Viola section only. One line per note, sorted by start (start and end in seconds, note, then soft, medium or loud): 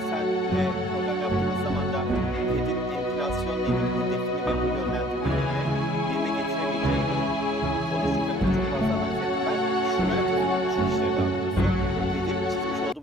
0.00 5.22 F#4 soft
0.53 0.89 F#3 soft
1.32 1.40 C#4 soft
1.72 1.80 A3 soft
2.10 2.47 F#3 medium
2.49 2.57 B3 soft
3.68 4.05 F#3 soft
4.47 4.55 D#4 soft
4.87 4.95 B3 soft
5.25 5.62 E3 medium
5.25 8.41 E4 medium
5.65 5.73 G#3 soft
6.84 7.21 E3 medium
7.63 7.71 C#4 soft
8.02 8.10 G#3 soft
8.42 8.79 F#3 medium
8.42 11.54 F#4 medium
8.81 8.89 A3 soft
10.00 10.37 F#3 medium
10.78 10.86 C#4 soft
11.18 11.26 A3 soft
11.58 11.94 F#3 medium
11.58 12.92 F#4 medium
11.97 12.05 A3 soft